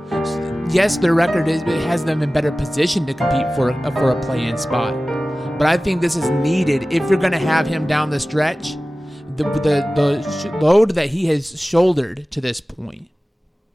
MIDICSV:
0, 0, Header, 1, 2, 480
1, 0, Start_track
1, 0, Tempo, 770218
1, 71, Time_signature, 4, 2, 24, 8
1, 1992, Tempo, 757576
1, 3912, Tempo, 792602
1, 4872, Tempo, 818554
1, 6520, End_track
2, 0, Start_track
2, 0, Title_t, "Upright piano"
2, 0, Program_c, 0, 0
2, 0, Control_c, 0, 64, 127
2, 0, Note_on_c, 0, 43, 43
2, 0, Note_on_c, 0, 50, 43
2, 0, Note_on_c, 0, 58, 39
2, 0, Note_on_c, 0, 62, 39
2, 0, Note_on_c, 0, 67, 64
2, 0, Note_on_c, 0, 69, 64
2, 0, Note_on_c, 0, 70, 59
2, 71, Note_off_c, 0, 67, 0
2, 71, Note_on_c, 0, 39, 51
2, 71, Note_on_c, 0, 67, 68
2, 78, Control_c, 0, 64, 0
2, 80, Note_off_c, 0, 69, 0
2, 81, Note_off_c, 0, 43, 0
2, 81, Note_off_c, 0, 70, 0
2, 82, Note_off_c, 0, 50, 0
2, 84, Note_off_c, 0, 58, 0
2, 84, Note_off_c, 0, 62, 0
2, 85, Note_on_c, 0, 58, 51
2, 86, Note_on_c, 0, 74, 51
2, 197, Control_c, 0, 64, 127
2, 313, Note_on_c, 0, 46, 32
2, 548, Note_on_c, 0, 50, 48
2, 790, Note_on_c, 0, 55, 44
2, 794, Note_on_c, 0, 75, 88
2, 812, Note_off_c, 0, 67, 0
2, 1013, Note_off_c, 0, 58, 0
2, 1013, Note_off_c, 0, 74, 0
2, 1026, Note_off_c, 0, 46, 0
2, 1035, Note_on_c, 0, 46, 43
2, 1037, Note_on_c, 0, 70, 67
2, 1040, Note_off_c, 0, 75, 0
2, 1046, Note_on_c, 0, 67, 45
2, 1047, Note_on_c, 0, 62, 47
2, 1488, Note_off_c, 0, 50, 0
2, 1518, Note_on_c, 0, 50, 50
2, 1729, Note_off_c, 0, 55, 0
2, 1732, Note_off_c, 0, 70, 0
2, 1967, Note_off_c, 0, 39, 0
2, 1969, Note_off_c, 0, 46, 0
2, 1975, Note_off_c, 0, 62, 0
2, 1975, Note_off_c, 0, 67, 0
2, 1980, Note_off_c, 0, 50, 0
2, 1995, Note_on_c, 0, 77, 94
2, 1999, Note_on_c, 0, 39, 55
2, 2001, Control_c, 0, 64, 0
2, 2001, Note_on_c, 0, 72, 69
2, 2001, Note_on_c, 0, 74, 63
2, 2126, Control_c, 0, 64, 127
2, 2238, Note_on_c, 0, 48, 40
2, 2447, Note_off_c, 0, 77, 0
2, 2470, Note_off_c, 0, 72, 0
2, 2473, Note_on_c, 0, 75, 78
2, 2474, Note_on_c, 0, 50, 47
2, 2479, Note_on_c, 0, 67, 58
2, 2480, Note_on_c, 0, 72, 51
2, 2709, Note_on_c, 0, 51, 41
2, 2815, Note_off_c, 0, 74, 0
2, 2824, Note_on_c, 0, 74, 67
2, 2842, Note_off_c, 0, 75, 0
2, 2938, Note_off_c, 0, 48, 0
2, 2938, Note_off_c, 0, 72, 0
2, 2947, Note_off_c, 0, 67, 0
2, 2947, Note_on_c, 0, 48, 39
2, 2947, Note_on_c, 0, 72, 73
2, 2951, Note_off_c, 0, 74, 0
2, 2956, Note_on_c, 0, 67, 51
2, 3183, Note_on_c, 0, 70, 72
2, 3190, Note_off_c, 0, 67, 0
2, 3196, Note_off_c, 0, 72, 0
2, 3199, Note_on_c, 0, 67, 46
2, 3200, Note_on_c, 0, 62, 42
2, 3404, Note_off_c, 0, 50, 0
2, 3419, Note_on_c, 0, 50, 39
2, 3638, Note_off_c, 0, 70, 0
2, 3642, Note_off_c, 0, 51, 0
2, 3885, Note_off_c, 0, 48, 0
2, 3890, Note_off_c, 0, 39, 0
2, 3891, Note_off_c, 0, 62, 0
2, 3891, Note_off_c, 0, 67, 0
2, 3892, Note_off_c, 0, 50, 0
2, 3902, Note_on_c, 0, 38, 47
2, 3908, Note_on_c, 0, 69, 79
2, 3913, Note_on_c, 0, 60, 55
2, 3913, Note_on_c, 0, 66, 62
2, 3920, Control_c, 0, 64, 0
2, 4013, Control_c, 0, 64, 127
2, 4146, Note_on_c, 0, 45, 36
2, 4379, Note_on_c, 0, 67, 68
2, 4386, Note_on_c, 0, 50, 40
2, 4400, Note_off_c, 0, 69, 0
2, 4610, Note_off_c, 0, 66, 0
2, 4619, Note_off_c, 0, 60, 0
2, 4619, Note_on_c, 0, 66, 60
2, 4628, Note_on_c, 0, 57, 41
2, 4628, Note_on_c, 0, 60, 46
2, 4632, Note_off_c, 0, 67, 0
2, 4632, Note_on_c, 0, 54, 37
2, 4863, Note_off_c, 0, 45, 0
2, 4872, Note_on_c, 0, 45, 36
2, 5324, Note_off_c, 0, 50, 0
2, 5352, Note_on_c, 0, 50, 37
2, 5561, Note_off_c, 0, 66, 0
2, 5565, Note_off_c, 0, 57, 0
2, 5565, Note_off_c, 0, 60, 0
2, 5567, Note_off_c, 0, 54, 0
2, 5803, Note_off_c, 0, 38, 0
2, 5807, Note_off_c, 0, 45, 0
2, 5818, Note_off_c, 0, 50, 0
2, 5820, Note_on_c, 0, 74, 69
2, 5829, Note_on_c, 0, 43, 42
2, 5834, Note_on_c, 0, 69, 46
2, 5836, Note_on_c, 0, 70, 53
2, 5837, Control_c, 0, 64, 0
2, 5927, Control_c, 0, 64, 127
2, 5983, Note_on_c, 0, 77, 68
2, 5991, Note_off_c, 0, 74, 0
2, 6072, Note_on_c, 0, 50, 34
2, 6136, Note_off_c, 0, 77, 0
2, 6139, Note_on_c, 0, 75, 65
2, 6300, Note_off_c, 0, 43, 0
2, 6300, Note_on_c, 0, 74, 62
2, 6309, Note_on_c, 0, 43, 36
2, 6311, Note_off_c, 0, 75, 0
2, 6456, Note_off_c, 0, 69, 0
2, 6465, Note_on_c, 0, 69, 62
2, 6470, Note_off_c, 0, 74, 0
2, 6520, Note_off_c, 0, 43, 0
2, 6520, Note_off_c, 0, 50, 0
2, 6520, Note_off_c, 0, 69, 0
2, 6520, Note_off_c, 0, 70, 0
2, 6520, End_track
0, 0, End_of_file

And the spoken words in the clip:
Yes, their record is, has them in better position to compete for a, for a play-in spot, but I think this is needed if you're going to have him down the stretch. The, the the load that he has shouldered to this point